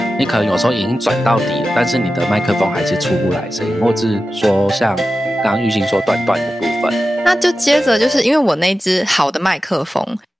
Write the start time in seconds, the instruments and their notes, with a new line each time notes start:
Already playing: oud G3, nylon-string guitar A#3 D4, pan flute F5
0.00 nylon-string guitar F4, charango A#4 D5 F5
0.25 nylon-string guitar F2, oud F3, charango A#4 D5 F5, pan flute D5
0.40 charango D5 F5
0.52 nylon-string guitar A#3 D4 F4, charango A#4 D5 F5
0.81 nylon-string guitar A#3 D4 F4, charango A#4 D5 F5
0.95 charango D5 F5
1.09 nylon-string guitar F2, oud C3, charango A4 C5 F5, pan flute C5
1.36 oud D3, nylon-string guitar A3 C4 F4, charango A4 C5 F5, pan flute D5
1.51 charango C5 F5
1.64 oud F3, nylon-string guitar A3 C4, charango A4 C5 F5, pan flute F5
1.92 nylon-string guitar C3, charango A4 C5 F5
2.06 charango C5 F5
2.20 oud F3, nylon-string guitar A3 C4 F4, charango A4 C5 F5, pan flute F5
2.48 oud F3, nylon-string guitar A3 C4 F4, charango A4 C5 F5, pan flute F5
2.62 charango C5 F5
2.75 oud D3, nylon-string guitar D3, charango A4 D5 F5, pan flute D5
3.03 oud C3, nylon-string guitar A3 D4 F4, charango A4 D5 F5, pan flute C5
3.18 charango D5 F5
3.31 oud D3, nylon-string guitar A3 D4, charango A4 D5 F5, pan flute D5
3.58 oud A2, nylon-string guitar A2, charango A4 D5 F5, pan flute A4
3.72 charango D5 F5
3.86 nylon-string guitar A3 D4 F4, charango A4 D5 F5
4.13 nylon-string guitar A3 D4 F4, charango A4 D5 F5
4.27 charango D5 F5
4.41 nylon-string guitar C3, charango E4 G4 C5 E5 G5, pan flute C5
4.69 charango E4 C5 E5 G5, pan flute D5
4.83 charango E4 C5 G5
4.97 nylon-string guitar G3 C4 E4, charango E4 G4 C5 E5 G5, pan flute E5
5.24 nylon-string guitar G3 C4 E4, charango E4 C5 E5 G5
5.38 charango E4 C5 G5
5.51 charango E4 G4 C5 E5 G5
5.79 charango E4 C5 E5 G5, pan flute E5
5.93 charango E4 C5 G5
6.07 nylon-string guitar A#2, charango A#4 D5 F5, pan flute F5
6.34 charango A#4 D5 F5, pan flute D5
6.48 charango D5 F5
6.61 nylon-string guitar A#3 D4 F4, charango A#4 D5 F5, pan flute F5
6.89 nylon-string guitar A#3 D4 F4, charango A#4 D5 F5, pan flute D5
7.03 charango D5 F5
7.17 charango A#4 D5 F5
7.44 charango A#4 D5 F5
7.57 charango D5 F5
7.72 nylon-string guitar F2, charango A4 C5 F5, pan flute C5
8.00 charango A4 C5 F5, pan flute D5
8.13 charango C5 F5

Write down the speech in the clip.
你可能有时候已经转到底了，但是你的麦克风还是出不来声音，或者是说像刚刚玉兴说断断的部分。那就接着就是因为我那支好的麦克风，